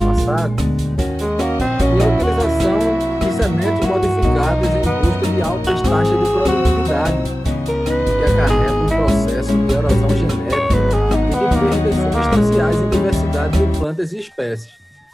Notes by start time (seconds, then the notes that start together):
Already playing: G#1 G#3
0.00 D4 F4
0.17 A#1 A#2, kick, closed hi-hat
0.38 closed hi-hat
0.57 D2 G#3 B3 D4, cross-stick, closed hi-hat
0.78 kick, closed hi-hat
0.98 D#2 D#3 A#3 C#4 F#4 D#5, kick, closed hi-hat
1.19 G#3, closed hi-hat
1.38 A#3 C#4 F#4, cross-stick, closed hi-hat
1.59 A#1 C4, kick, closed hi-hat
1.79 A#1 A#2 A#3 C#4 F#4, kick, closed hi-hat
1.99 A#3 C#4 E4 F#4, cross-stick, closed hi-hat
2.20 D#2 F#4, closed hi-hat
2.40 E4, kick, closed hi-hat
2.60 C2 C3 F#3 A#3 E4 E5, kick, cross-stick, closed hi-hat
2.80 closed hi-hat
3.00 closed hi-hat
3.21 G2 F#3 A#3 E4, kick, cross-stick, closed hi-hat
3.41 G2, kick, closed hi-hat
3.62 E4, closed hi-hat
3.82 G2 F#3 A#3 E4 F#4, cross-stick, closed hi-hat
4.02 kick, closed hi-hat
4.22 B1 B2 F#3 A#3 D#4 A#4 D#5, kick, closed hi-hat
4.43 D#4, closed hi-hat
4.63 F#3 A#3 D#4, cross-stick, closed hi-hat
4.83 F#2 B3, kick, closed hi-hat
5.03 F#2, kick, closed hi-hat
5.23 F#3 A#3 D#4, cross-stick, closed hi-hat
5.44 A#1 F#3 A#3 D#4, closed hi-hat
5.64 F#4, kick, closed hi-hat
5.84 G#1 G#2 F#3 C4 E4 F#4 E6, kick, cross-stick, closed hi-hat
5.89 G#4
6.04 closed hi-hat
6.25 closed hi-hat
6.45 D#2 F#3 C4 F#4, kick, cross-stick, closed hi-hat
6.65 D#2, kick, closed hi-hat
6.85 D#4, closed hi-hat
7.05 C2 F#3 C4 E4, cross-stick, closed hi-hat
7.25 kick, closed hi-hat
7.45 C#2 C#3 E3 B3 D#4 D#5, kick, closed hi-hat
7.66 A#4, closed hi-hat
7.86 E3 B3 D#4, cross-stick, closed hi-hat
7.90 B4
8.07 G#1, kick, closed hi-hat
8.26 G#1 G#2, kick, closed hi-hat
8.47 E3 B3 D#4 G#4, cross-stick, closed hi-hat
8.68 G#1, closed hi-hat
8.88 E4, kick, closed hi-hat
9.07 A#1 A#2 G#3 A#3 C#4 E4 G#4 C#5, kick, cross-stick, closed hi-hat
9.28 closed hi-hat
9.48 G#3 C#4 E4, closed hi-hat
9.69 A#1, kick, cross-stick, closed hi-hat
9.89 A1 A2 G3 B3 C#4 F#4, kick, closed hi-hat
10.09 G3 C#4 F#4, closed hi-hat
10.29 E2, cross-stick, closed hi-hat
10.50 C#5, kick, closed hi-hat
10.69 G#1 G#2 F#3 B3 D#4 G#4 F#5, kick, closed hi-hat
10.74 B4
10.91 G#4, closed hi-hat
11.10 F#3 B3 D#4, cross-stick, closed hi-hat
11.15 D#4
11.31 D#2 B3, kick, closed hi-hat
11.50 D#2 D#3 F#3 B3 D#4, kick, closed hi-hat
11.55 A#3
11.71 F#3 B3 D#4, cross-stick, closed hi-hat
11.75 D#3
11.90 D#2 F#3 B3 D#4, closed hi-hat
11.96 F#3
12.12 A#3, kick, closed hi-hat
12.31 A#1 A#2 G#3 A#3 C#4 E4 C#5, kick, cross-stick, closed hi-hat
12.36 G#3
12.52 closed hi-hat
12.72 closed hi-hat
12.92 E2 G3 C#4, kick, cross-stick, closed hi-hat
13.11 D#2 D#3 C#4 G4 E5, kick, closed hi-hat
13.33 closed hi-hat
13.53 D#2 G3 C#4 E4, cross-stick, closed hi-hat
13.74 kick, closed hi-hat